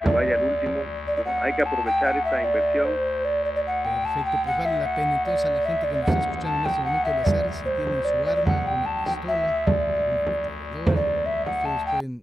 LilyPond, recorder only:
\new Staff \with { instrumentName = "Recorder" } { \time 3/4 \key d \mixolydian \tempo 4 = 150 d''2 r8 d''16 d''16 | fis''4 a''8 g''8 fis''8 e''8 | d''4 c''4 d''8 d''16 d''16 | fis''8 g''8 a''8 g''8 fis''8 e''8 |
fis''4 d''4 e''8 d''16 d''16 | fis''4 a''8 g''8 fis''8 e''8 | d''8 r8 c''4 d''8 d''16 d''16 | fis''8 g''8 a''8 g''8 e''4 |
d''2 r4 | c''16 d''8. e''8 fis''8 a''8 g''8 | }